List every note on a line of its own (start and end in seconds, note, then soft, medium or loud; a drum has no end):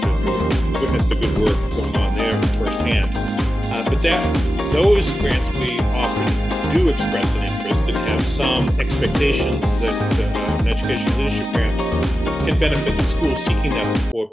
0.00 0.13 D#2 loud
0.00 0.37 F3 medium
0.00 0.37 A#3 medium
0.00 0.37 C#4 medium
0.00 0.16 D#4 loud
0.00 0.37 D#4 medium
0.00 0.16 G4 medium
0.00 0.37 G4 loud
0.00 0.16 A#4 loud
0.00 1.96 C5 medium
0.00 0.16 C#5 loud
0.00 1.96 C6 medium
0.00 kick loud
0.00 closed hi-hat soft
0.00 tambourine medium
0.16 tambourine soft
0.27 0.51 D#4 medium
0.27 0.51 G4 medium
0.27 0.51 A#4 medium
0.27 0.51 C5 medium
0.27 open hi-hat loud
0.27 tambourine medium
0.39 0.71 D#2 medium
0.39 1.92 F3 medium
0.39 1.92 A#3 medium
0.39 1.93 C#4 medium
0.39 1.93 D#4 medium
0.39 1.93 G4 medium
0.39 closed hi-hat medium
0.39 tambourine medium
0.39 tambourine soft
0.50 kick loud
0.50 snare loud
0.50 closed hi-hat medium
0.50 tambourine medium
0.50 high conga medium
0.64 tambourine soft
0.74 0.85 C#2 soft
0.74 0.93 D#4 medium
0.74 0.93 G4 medium
0.74 0.94 A#4 medium
0.74 0.94 C#5 medium
0.74 open hi-hat loud
0.74 tambourine medium
0.88 0.97 C#2 loud
0.88 closed hi-hat medium
0.88 tambourine soft
0.88 tambourine medium
0.88 low conga medium
0.99 kick loud
0.99 closed hi-hat soft
0.99 tambourine medium
1.11 muted clean electric guitar stroke loud
1.11 tambourine soft
1.22 1.33 C#2 loud
1.22 muted clean electric guitar stroke soft
1.22 snare medium
1.22 open hi-hat loud
1.22 tambourine loud
1.22 low conga medium
1.35 1.67 D#1 loud
1.35 muted clean electric guitar stroke soft
1.35 closed hi-hat medium
1.35 tambourine medium
1.35 tambourine soft
1.35 high conga medium
1.46 1.65 D#4 medium
1.46 1.65 G4 medium
1.46 1.65 A#4 medium
1.46 1.66 C#5 medium
1.46 kick loud
1.46 snare loud
1.46 closed hi-hat soft
1.46 tambourine medium
1.46 high conga medium
1.49 tambourine soft
1.60 tambourine soft
1.71 1.90 C#2 medium
1.71 open hi-hat loud
1.71 tambourine medium
1.83 muted clean electric guitar stroke soft
1.83 closed hi-hat medium
1.83 tambourine medium
1.83 tambourine soft
1.94 2.05 G#2 loud
1.94 2.29 G#3 medium
1.94 2.29 A#3 medium
1.94 2.29 C4 medium
1.94 2.08 D#4 loud
1.94 2.29 D#4 medium
1.94 9.64 F4 medium
1.94 2.08 G4 medium
1.94 2.08 G#4 medium
1.94 2.08 C5 loud
1.94 9.64 F5 medium
1.94 2.29 G5 loud
1.94 kick loud
1.94 closed hi-hat medium
1.94 tambourine medium
1.94 tambourine soft
2.08 tambourine soft
2.18 2.43 D#4 medium
2.18 2.43 G4 medium
2.18 2.43 G#4 medium
2.18 2.43 D#5 medium
2.18 open hi-hat loud
2.18 tambourine loud
2.32 2.63 G#2 medium
2.32 3.12 G#3 medium
2.32 3.12 A#3 medium
2.32 3.13 C4 medium
2.32 3.13 D#4 medium
2.32 3.13 G5 medium
2.32 closed hi-hat medium
2.32 tambourine medium
2.32 tambourine soft
2.42 kick loud
2.42 snare loud
2.42 closed hi-hat soft
2.42 tambourine soft
2.42 tambourine medium
2.42 high conga medium
2.56 tambourine soft
2.66 2.85 D#4 medium
2.66 2.85 G4 medium
2.66 2.86 G#4 medium
2.66 2.86 D#5 medium
2.66 open hi-hat loud
2.66 tambourine medium
2.80 2.89 D#2 loud
2.80 closed hi-hat medium
2.80 tambourine soft
2.80 tambourine medium
2.91 3.01 G#1 medium
2.91 kick loud
2.91 closed hi-hat soft
2.91 tambourine medium
2.91 tambourine soft
3.03 muted clean electric guitar stroke loud
3.03 tambourine soft
3.14 3.25 G#1 medium
3.14 3.84 G#3 medium
3.14 3.84 A#3 medium
3.14 3.84 C4 medium
3.14 3.85 D#4 medium
3.14 3.85 G5 medium
3.14 muted clean electric guitar stroke soft
3.14 open hi-hat loud
3.14 tambourine loud
3.27 3.37 G#2 soft
3.27 muted clean electric guitar stroke soft
3.27 closed hi-hat medium
3.27 tambourine medium
3.27 tambourine soft
3.38 3.72 G#2 medium
3.38 3.57 D#4 medium
3.38 3.57 G4 medium
3.38 3.58 G#4 medium
3.38 3.58 C5 medium
3.38 kick loud
3.38 snare loud
3.38 closed hi-hat medium
3.38 tambourine medium
3.52 tambourine soft
3.63 open hi-hat loud
3.63 tambourine medium
3.75 muted clean electric guitar stroke soft
3.75 closed hi-hat medium
3.75 tambourine medium
3.75 tambourine soft
3.86 3.97 D#2 loud
3.86 4.21 F3 loud
3.86 4.21 A#3 medium
3.86 4.21 C#4 medium
3.86 4.00 D#4 loud
3.86 4.21 D#4 medium
3.86 4.00 G4 medium
3.86 4.21 G4 loud
3.86 4.00 A#4 loud
3.86 4.00 C#5 loud
3.86 kick loud
3.86 closed hi-hat medium
3.86 tambourine medium
4.00 tambourine soft
4.10 4.35 D#4 medium
4.10 4.35 G4 medium
4.10 4.35 A#4 medium
4.10 4.35 C#5 medium
4.10 open hi-hat loud
4.10 tambourine medium
4.23 4.55 D#2 medium
4.23 5.76 F3 medium
4.23 5.76 A#3 medium
4.23 5.77 C#4 medium
4.23 5.77 D#4 medium
4.23 5.77 G4 medium
4.23 closed hi-hat medium
4.23 tambourine soft
4.23 tambourine medium
4.35 kick loud
4.35 snare loud
4.35 closed hi-hat medium
4.35 tambourine medium
4.35 high conga medium
4.48 tambourine soft
4.59 4.69 C#2 soft
4.59 4.77 D#4 medium
4.59 4.77 G4 medium
4.59 4.78 A#4 medium
4.59 4.78 C#5 medium
4.59 open hi-hat loud
4.59 tambourine medium
4.72 4.81 C#2 loud
4.72 closed hi-hat medium
4.72 tambourine medium
4.72 tambourine soft
4.72 low conga medium
4.83 kick loud
4.83 closed hi-hat soft
4.83 tambourine medium
4.95 5.05 D#2 medium
4.95 muted clean electric guitar stroke loud
4.95 tambourine soft
5.07 muted clean electric guitar stroke soft
5.07 snare medium
5.07 open hi-hat loud
5.07 tambourine loud
5.07 low conga medium
5.20 5.51 D#1 medium
5.20 muted clean electric guitar stroke soft
5.20 closed hi-hat medium
5.20 tambourine soft
5.20 tambourine medium
5.20 high conga medium
5.30 5.49 D#4 loud
5.30 5.49 G4 medium
5.30 5.50 A#4 medium
5.30 5.50 C#5 medium
5.30 kick loud
5.30 snare loud
5.30 closed hi-hat medium
5.30 tambourine soft
5.30 tambourine medium
5.30 high conga medium
5.44 tambourine soft
5.55 5.65 C#2 loud
5.55 open hi-hat loud
5.55 tambourine medium
5.68 muted clean electric guitar stroke soft
5.68 closed hi-hat medium
5.68 tambourine soft
5.68 tambourine medium
5.78 5.89 G#2 loud
5.78 6.13 G#3 loud
5.78 6.13 A#3 medium
5.78 6.13 C4 medium
5.78 5.92 D#4 loud
5.78 6.13 D#4 medium
5.78 5.92 G4 medium
5.78 5.92 G#4 loud
5.78 5.92 C5 loud
5.78 6.13 G5 loud
5.78 kick loud
5.78 closed hi-hat medium
5.78 tambourine medium
5.92 tambourine soft
6.03 6.27 D#4 medium
6.03 6.27 G4 medium
6.03 6.27 G#4 medium
6.03 6.27 C5 medium
6.03 open hi-hat loud
6.03 tambourine loud
6.15 6.47 G#2 medium
6.15 6.96 G#3 medium
6.15 6.96 A#3 medium
6.15 6.96 C4 medium
6.15 6.97 D#4 medium
6.15 6.97 G5 medium
6.15 closed hi-hat medium
6.15 tambourine soft
6.15 tambourine medium
6.27 kick loud
6.27 snare loud
6.27 closed hi-hat medium
6.27 tambourine medium
6.27 high conga medium
6.40 tambourine soft
6.51 6.69 D#4 medium
6.51 6.69 G4 medium
6.51 6.70 G#4 medium
6.51 6.70 C5 medium
6.51 open hi-hat loud
6.51 tambourine loud
6.63 6.73 D#2 loud
6.63 closed hi-hat medium
6.63 tambourine soft
6.63 tambourine medium
6.74 6.85 G#1 loud
6.74 kick loud
6.74 closed hi-hat medium
6.74 tambourine medium
6.88 muted clean electric guitar stroke loud
6.88 tambourine soft
6.99 7.09 G#1 medium
6.99 7.68 G#3 medium
6.99 7.68 A#3 medium
6.99 7.69 C4 medium
6.99 7.69 D#4 medium
6.99 7.69 G5 medium
6.99 muted clean electric guitar stroke soft
6.99 open hi-hat loud
6.99 tambourine loud
7.12 7.21 G#2 soft
7.12 muted clean electric guitar stroke soft
7.12 closed hi-hat medium
7.12 tambourine soft
7.12 tambourine medium
7.23 7.56 G#2 medium
7.23 7.41 D#4 medium
7.23 7.41 G4 medium
7.23 7.42 G#4 medium
7.23 7.42 C5 medium
7.23 kick loud
7.23 snare loud
7.23 closed hi-hat medium
7.23 tambourine medium
7.36 tambourine soft
7.47 open hi-hat loud
7.47 tambourine medium
7.60 muted clean electric guitar stroke soft
7.60 closed hi-hat medium
7.60 tambourine soft
7.60 tambourine medium
7.71 7.81 D#2 loud
7.71 8.05 F3 medium
7.71 8.05 A#3 medium
7.71 8.05 C#4 medium
7.71 7.84 D#4 loud
7.71 8.05 D#4 medium
7.71 7.84 G4 medium
7.71 8.05 G4 loud
7.71 7.84 A#4 medium
7.71 7.84 C#5 loud
7.71 kick loud
7.71 closed hi-hat medium
7.71 tambourine medium
7.84 tambourine soft
7.95 8.19 D#4 medium
7.95 8.19 G4 medium
7.95 8.19 A#4 medium
7.95 8.19 C5 medium
7.95 open hi-hat loud
7.95 tambourine loud
8.07 8.39 D#2 medium
8.07 9.13 F3 medium
8.07 9.13 A#3 medium
8.07 9.13 C#4 medium
8.07 9.13 D#4 medium
8.07 9.13 G4 medium
8.07 closed hi-hat medium
8.07 tambourine soft
8.07 tambourine medium
8.19 kick loud
8.19 snare loud
8.19 closed hi-hat medium
8.19 tambourine soft
8.19 tambourine medium
8.19 high conga medium
8.32 tambourine soft
8.32 low conga medium
8.42 8.53 C#2 soft
8.42 8.61 D#4 medium
8.42 8.61 G4 medium
8.42 8.62 A#4 medium
8.42 8.62 C#5 medium
8.42 open hi-hat loud
8.42 tambourine loud
8.56 8.65 C#2 loud
8.56 closed hi-hat medium
8.56 tambourine soft
8.56 tambourine medium
8.56 low conga medium
8.67 kick loud
8.67 closed hi-hat medium
8.67 tambourine medium
8.79 muted clean electric guitar stroke loud
8.79 tambourine soft
8.91 9.01 C#2 loud
8.91 muted clean electric guitar stroke soft
8.91 snare medium
8.91 open hi-hat loud
8.91 tambourine loud
8.91 low conga medium
9.04 9.35 D#1 loud
9.04 muted clean electric guitar stroke soft
9.04 closed hi-hat medium
9.04 tambourine soft
9.04 tambourine medium
9.04 high conga medium
9.15 9.25 F3 loud
9.15 9.25 A#3 medium
9.15 9.25 C#4 medium
9.15 9.33 D#4 medium
9.15 9.25 D#4 medium
9.15 9.34 G4 medium
9.15 9.34 A#4 medium
9.15 9.25 A#4 loud
9.15 9.34 C#5 medium
9.15 kick loud
9.15 snare loud
9.15 closed hi-hat medium
9.15 tambourine medium
9.15 high conga medium
9.28 9.36 F3 medium
9.28 9.36 A#3 medium
9.28 9.37 C#4 medium
9.28 9.37 D#4 medium
9.28 9.37 G4 medium
9.28 tambourine soft
9.39 9.58 C#2 medium
9.39 9.53 F3 medium
9.39 9.53 A#3 medium
9.39 9.53 C#4 medium
9.39 9.53 D#4 medium
9.39 9.54 G4 loud
9.39 open hi-hat loud
9.39 tambourine medium
9.52 muted clean electric guitar stroke soft
9.52 closed hi-hat medium
9.52 tambourine soft
9.52 tambourine medium
9.63 9.73 G#2 loud
9.63 9.97 G#3 loud
9.63 9.97 A#3 medium
9.63 9.97 C4 medium
9.63 9.76 D#4 loud
9.63 14.12 D#4 medium
9.63 9.97 D#4 medium
9.63 9.76 G4 medium
9.63 9.76 G#4 loud
9.63 9.76 C5 loud
9.63 14.12 D#5 medium
9.63 9.97 G5 loud
9.63 kick loud
9.63 closed hi-hat medium
9.63 crash medium
9.63 tambourine medium
9.76 tambourine soft
9.87 10.11 D#4 medium
9.87 10.11 G4 medium
9.87 10.11 G#4 medium
9.87 10.11 D#5 medium
9.87 open hi-hat loud
9.87 tambourine loud
9.99 10.31 G#2 medium
9.99 10.80 G#3 medium
9.99 10.80 A#3 medium
9.99 10.81 C4 medium
9.99 10.81 D#4 medium
9.99 10.81 G5 medium
9.99 closed hi-hat medium
9.99 tambourine soft
9.99 tambourine medium
10.11 kick loud
10.11 snare loud
10.11 closed hi-hat medium
10.11 tambourine medium
10.11 high conga medium
10.25 tambourine soft
10.35 10.53 D#4 medium
10.35 10.54 G4 medium
10.35 10.54 G#4 medium
10.35 10.54 C5 medium
10.35 open hi-hat loud
10.35 tambourine loud
10.47 10.57 D#2 loud
10.47 closed hi-hat medium
10.47 tambourine soft
10.47 tambourine medium
10.59 10.69 G#1 loud
10.59 kick loud
10.59 closed hi-hat medium
10.59 tambourine medium
10.72 muted clean electric guitar stroke loud
10.72 tambourine soft
10.83 10.93 G#1 medium
10.83 11.52 G#3 medium
10.83 11.53 A#3 medium
10.83 11.53 C4 medium
10.83 11.53 D#4 medium
10.83 11.53 G5 medium
10.83 muted clean electric guitar stroke soft
10.83 open hi-hat loud
10.83 tambourine loud
10.96 11.05 G#2 soft
10.96 muted clean electric guitar stroke soft
10.96 closed hi-hat medium
10.96 tambourine medium
10.96 tambourine soft
11.06 11.40 G#2 medium
11.06 11.25 D#4 medium
11.06 11.25 G4 medium
11.06 11.26 G#4 medium
11.06 11.26 C5 medium
11.06 kick loud
11.06 snare loud
11.06 closed hi-hat medium
11.06 tambourine soft
11.06 tambourine medium
11.20 tambourine soft
11.31 open hi-hat loud
11.31 tambourine medium
11.44 muted clean electric guitar stroke soft
11.44 closed hi-hat medium
11.44 tambourine medium
11.44 tambourine soft
11.55 11.65 D#2 loud
11.55 11.89 F3 medium
11.55 11.89 A#3 medium
11.55 11.89 C#4 medium
11.55 11.68 D#4 loud
11.55 11.89 D#4 medium
11.55 11.68 G4 medium
11.55 11.89 G4 loud
11.55 11.68 A#4 loud
11.55 11.68 C#5 loud
11.55 kick loud
11.55 closed hi-hat medium
11.55 tambourine medium
11.68 tambourine soft
11.79 12.03 D#4 medium
11.79 12.03 G4 medium
11.79 12.03 A#4 medium
11.79 12.03 C#5 medium
11.79 open hi-hat loud
11.79 tambourine loud
11.91 12.23 D#2 medium
11.91 13.44 F3 medium
11.91 13.44 A#3 medium
11.91 13.45 C#4 medium
11.91 13.45 D#4 medium
11.91 13.45 G4 medium
11.91 closed hi-hat medium
11.91 tambourine soft
11.91 tambourine medium
12.03 kick loud
12.03 snare loud
12.03 closed hi-hat medium
12.03 tambourine medium
12.03 high conga medium
12.16 tambourine soft
12.26 12.37 C#2 soft
12.26 12.45 D#4 medium
12.26 12.45 G4 medium
12.26 12.46 A#4 medium
12.26 12.46 C#5 medium
12.26 open hi-hat loud
12.26 tambourine medium
12.40 12.49 C#2 loud
12.40 closed hi-hat medium
12.40 tambourine soft
12.40 tambourine medium
12.40 low conga medium
12.51 kick loud
12.51 closed hi-hat medium
12.51 tambourine medium
12.63 12.73 D#2 medium
12.63 muted clean electric guitar stroke loud
12.63 tambourine soft
12.75 muted clean electric guitar stroke soft
12.75 snare medium
12.75 open hi-hat loud
12.75 tambourine loud
12.75 low conga medium
12.88 13.19 D#1 medium
12.88 muted clean electric guitar stroke soft
12.88 closed hi-hat medium
12.88 tambourine soft
12.88 tambourine medium
12.88 high conga loud
12.99 13.17 D#4 medium
12.99 13.17 G4 medium
12.99 13.18 A#4 medium
12.99 13.18 C#5 medium
12.99 kick loud
12.99 snare loud
12.99 closed hi-hat medium
12.99 tambourine medium
12.99 high conga medium
13.13 tambourine soft
13.23 13.33 C#2 loud
13.23 open hi-hat loud
13.23 tambourine medium
13.36 muted clean electric guitar stroke soft
13.36 closed hi-hat medium
13.36 tambourine soft
13.36 tambourine medium
13.46 13.57 G#2 loud
13.46 13.81 G#3 loud
13.46 13.81 A#3 medium
13.46 13.81 C4 medium
13.46 13.60 D#4 loud
13.46 13.81 D#4 medium
13.46 13.60 G4 medium
13.46 13.60 G#4 medium
13.46 13.60 C5 loud
13.46 13.81 G5 loud
13.46 kick loud
13.46 closed hi-hat medium
13.46 tambourine medium
13.61 tambourine soft
13.70 13.95 D#4 medium
13.70 13.95 G4 medium
13.70 13.95 G#4 medium
13.70 13.95 C5 medium
13.70 open hi-hat loud
13.70 tambourine medium
13.83 14.12 G#2 medium
13.83 14.12 G#3 medium
13.83 14.12 A#3 medium
13.83 14.12 C4 medium
13.83 14.12 D#4 medium
13.83 14.12 G5 medium
13.83 closed hi-hat medium
13.83 tambourine medium
13.83 tambourine soft
13.95 kick loud
13.95 snare loud
13.95 closed hi-hat medium
13.95 tambourine medium
13.95 tambourine soft
13.95 high conga loud
14.09 tambourine soft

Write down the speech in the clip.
to, to mm-hmm. witness the good work going on there firsthand. Uh, but that those grants we often do express an interest and have some expectations that uh, an educational leadership grant can benefit the school seeking that support,